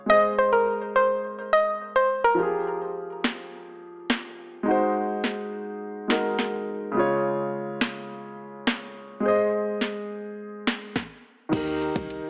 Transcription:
0.06 grand piano G#3 G#4, synth pluck D#5
0.11 grand piano C5 D#5
0.39 synth pluck C5
0.53 synth pluck A#4
0.96 synth pluck C5
1.53 synth pluck D#5
1.96 synth pluck C5
2.24 synth pluck A#4
2.35 grand piano F3 F4
2.39 grand piano G4 G#4
3.24 snare
4.10 snare
4.63 grand piano G#3 D#4
4.68 grand piano F#4 C5
5.24 snare
6.08 grand piano G#3 D#4 F#4 A#4, snare
6.39 snare
6.92 grand piano C#3 G#3
6.97 grand piano F4 C#5
7.81 snare
8.67 snare
9.20 grand piano G#3 G#4
9.25 grand piano C5 D#5
9.81 snare
10.67 snare
10.96 kick, snare
11.49 808-style bass D#2, grand piano D#3 D#4, kick, closed hi-hat, crash
11.54 grand piano G4 A#4
11.67 closed hi-hat
11.82 closed hi-hat
11.96 808-style bass C2, kick
12.10 closed hi-hat

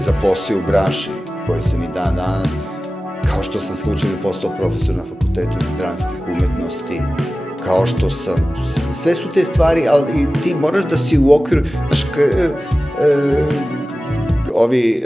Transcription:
Already playing: analog polysynth F#5
0.06 fingered electric bass D2, string machine F#3 E4, analog polysynth D4 F#4 C#5 E5, kick, closed hi-hat, crash
0.48 closed hi-hat
0.68 fingered electric bass D2
0.86 soft synth lead F#4, snare, closed hi-hat
1.06 soft synth lead F#4
1.24 analog polysynth D4 F#4 C#5 E5, soft synth lead E4, closed hi-hat
1.47 fingered electric bass A1
1.66 fingered electric bass A1, kick, closed hi-hat
2.05 fingered electric bass F#2, kick, closed hi-hat
2.26 fingered electric bass A1
2.45 fingered electric bass D2, snare, closed hi-hat
2.84 closed hi-hat
3.03 analog polysynth D4 F#4 C#5 E5
3.23 fingered electric bass D2, string machine F#4, kick, closed hi-hat
3.62 soft synth lead C#4, closed hi-hat
3.83 fingered electric bass D2, soft synth lead C#4
4.02 soft synth lead C#4, snare, closed hi-hat
4.23 soft synth lead C#4
4.41 analog polysynth D4 F#4 C#5 F#5, soft synth lead E4, closed hi-hat
4.63 fingered electric bass A1
4.81 fingered electric bass A1, kick, closed hi-hat
5.21 fingered electric bass F#2, kick, closed hi-hat
5.40 fingered electric bass A1, analog polysynth D4 F#4 C#5 E5
5.60 fingered electric bass D2, snare, closed hi-hat
5.99 analog polysynth D4 F#4 C#5 F#5, kick, closed hi-hat
6.18 analog polysynth B3 G#4 A4 E5
6.39 fingered electric bass C#2, string machine B2 C#4, kick, closed hi-hat
6.79 closed hi-hat
6.99 fingered electric bass C#2
7.18 soft synth lead F#4, snare, closed hi-hat
7.39 soft synth lead F#4
7.56 analog polysynth B3 G#4 A4 C#5, soft synth lead E4, closed hi-hat
7.78 fingered electric bass B2
7.97 fingered electric bass C#3, kick, closed hi-hat
8.37 fingered electric bass E2, soft synth lead E4, kick, closed hi-hat
8.57 fingered electric bass B1
8.76 fingered electric bass C#2, snare, closed hi-hat
9.16 closed hi-hat
9.35 analog polysynth B3 G#4 A4 C#5
9.55 fingered electric bass C#2, kick, closed hi-hat
9.95 closed hi-hat
10.15 fingered electric bass C#2, soft synth lead E4
10.35 snare, closed hi-hat
10.73 analog polysynth B3 G#4 A4 E5, soft synth lead B3, closed hi-hat
10.94 fingered electric bass B2
11.13 fingered electric bass C#3, kick, closed hi-hat
11.53 fingered electric bass E2, kick, closed hi-hat
11.72 fingered electric bass B1, analog polysynth B3 G#4 A4 C#5
11.92 fingered electric bass C#2, snare, closed hi-hat
12.31 analog polysynth B3 G#4 A4 E5, kick, closed hi-hat
12.51 analog polysynth D4 F#4 C#5 F#5
12.71 fingered electric bass D2, string machine F#3 E4, kick, closed hi-hat
13.11 closed hi-hat
13.31 fingered electric bass D2
13.50 soft synth lead F#4, snare, closed hi-hat
13.70 soft synth lead F#4
13.88 analog polysynth D4 F#4 C#5 E5, soft synth lead E4, closed hi-hat
14.10 fingered electric bass A1
14.29 fingered electric bass A1, kick, closed hi-hat

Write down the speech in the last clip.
zaposlio u branši koji sam i dan danas, kao što sam slučajno postao profesor na fakultetu dramskih umetnosti, kao što sam, sve su te stvari, ali ti moraš da si u okviru, znaš, k, e, e, ovi